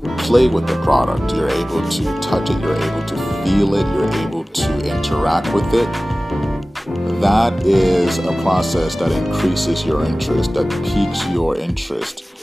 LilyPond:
<<
  \new Staff \with { instrumentName = "Bandoneon" } { \time 4/4 \key d \minor \tempo 4 = 106 <bes' e''>8 <bes' d''>8 <g' c''>8. <g' bes'>16 <e' a'>8 <e' g'>8 <bes' d''>8 <a' cis''>8~ | <a' cis''>8 <cis'' e''>4 <d'' f''>8 <cis'' e''>8 <a' cis''>4 r8 | <d'' g''>8 <d'' f''>4 <bes' d''>2 r8 | \key c \mixolydian r1 |
r1 | }
  \new Staff \with { instrumentName = "Violin section" } { \time 4/4 \key d \minor e'8 d'8 c'8. bes16 a8 g8 d'8 cis'8~ | cis'8 e'4 f'8 e'8 cis'4 r8 | g'8 f'4 d'2 r8 | \key c \mixolydian c''4. f''8 e''4 d''4 |
ees''4. r4. f''8 g''8 | }
  \new Staff \with { instrumentName = "String section" } { \time 4/4 \key d \minor <g d' e'>4. <g d' e'>4. <g d' e'>8 r8 | <a cis' g'>4. <a cis' g'>4. <a cis' g'>8 r8 | <c' d' f'>4. <c' d' f'>4. <c' d' f'>8 r8 | \key c \mixolydian <a c' f'>4. <a c' f'>8 <g c' e'>8 <g c' e'>4. |
<aes c' ees'>4. <aes c' ees'>8 <bes d' f'>8 <bes d' f'>4. | }
  \new Staff \with { instrumentName = "Upright piano" } { \clef bass \time 4/4 \key d \minor << { <e, d e g bes e'>4. <bes,, bes, d g bes e'>4. <e, d e g bes e'>8 r8 | <a,, a, cis g a e'>4. <e,, e, cis g a e'>4. <a,, a, cis g a e'>8 r8 | <d, c d f a d'>4. <a,, a, c f c' d'>4. <d, c d f a d'>8 r8 | \key c \mixolydian <f, c f a f'>4. <c, c f a f'>8 <e, c e g e'>8 <e, c e g e'>4. |
<aes,, aes, c ees aes ees'>4. <ees,, ees, c ees aes ees'>8 <bes,, bes, d f bes f'>8 <f,, f, d f bes f'>4. | } \\ { r2. r8 r32 fis,,32 g,,32 gis,,32 | r1 | r1 | r2. r8 r32 f,,32 ges,,32 g,,32 |
r1 | } >> }
  \new Staff \with { instrumentName = "Double bass" } { \clef bass \time 4/4 \key d \minor e,4. bes,,4. e,8 g,,8 | a,,4. e,,4. a,,8 r8 | d,4. a,,4. d,8 r8 | \key c \mixolydian f,4. c,8 e,8 e,4 ges,,8 |
aes,,4. ees,8 bes,,8 f,,4. | }
>>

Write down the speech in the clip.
play with the product, you're able to touch it, you're able to feel it, you're able to interact with it. That is a process that increases your interest, that piques your interest